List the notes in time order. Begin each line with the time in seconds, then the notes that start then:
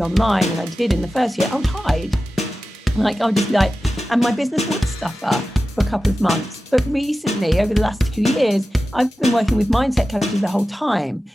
0.05 ride
0.16 kick, ride
0.29 ride
0.41 snare, ride
0.54 snare, ride
0.67 ride
0.78 ride
0.91 kick, ride
1.03 ride
1.16 ride
1.28 ride
1.40 snare, ride
1.52 ride
1.64 kick, ride
1.77 ride
1.89 kick, ride
2.02 ride
2.13 kick, ride
2.26 ride
2.38 snare, ride
2.51 snare
2.63 ride
2.75 ride
2.87 kick, ride
3.12 ride
3.24 ride
3.36 snare, ride
3.49 ride
3.61 kick, ride
3.73 ride
3.85 kick, snare
3.97 snare
4.22 snare
4.58 snare
4.70 snare
4.83 kick, crash
4.94 closed hi-hat
5.07 closed hi-hat
5.19 closed hi-hat
5.31 snare
5.44 closed hi-hat
5.56 kick, closed hi-hat
5.68 closed hi-hat
5.80 kick, closed hi-hat
6.05 kick, closed hi-hat
6.17 closed hi-hat
6.29 snare
6.42 snare
6.54 closed hi-hat
6.66 closed hi-hat
6.78 kick, closed hi-hat
7.03 closed hi-hat
7.14 closed hi-hat
7.27 snare
7.40 closed hi-hat
7.52 kick, closed hi-hat
7.64 closed hi-hat
7.76 kick, closed hi-hat
8.00 kick, closed hi-hat
8.13 closed hi-hat
8.25 snare
8.50 closed hi-hat
8.62 closed hi-hat
8.75 kick, closed hi-hat
8.87 closed hi-hat
9.00 closed hi-hat
9.11 closed hi-hat
9.23 snare
9.36 closed hi-hat
9.48 kick, closed hi-hat
9.61 closed hi-hat
9.72 kick, closed hi-hat
9.97 kick, closed hi-hat
10.10 closed hi-hat
10.22 snare
10.34 snare
10.47 closed hi-hat
10.58 closed hi-hat